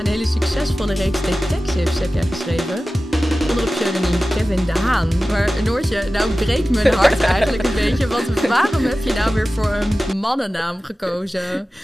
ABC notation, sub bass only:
X:1
M:4/4
L:1/16
Q:"Swing 16ths" 1/4=166
K:Am
V:1 name="Sub bass" clef=bass
z2 D,,3 G,,,3 G,,,8- | G,,,2 D,,3 G,,,3 z8 | z2 D,,3 G,,,3 z4 B,,,4 | A,,,12- A,,,2 z2 |
z2 E,,,3 A,,,3 A,,,8- | A,,,2 E,,,3 A,,,3 z8 | z2 E,,,3 A,,,4- A,,, E,,,4- E,,, z |]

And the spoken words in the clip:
Een hele succesvolle reeks detectives heb jij geschreven onder het pseudoniem Kevin de Haan. Maar Noortje, nou breekt mijn hart eigenlijk een beetje. Want waarom heb je nou weer voor een mannennaam gekozen?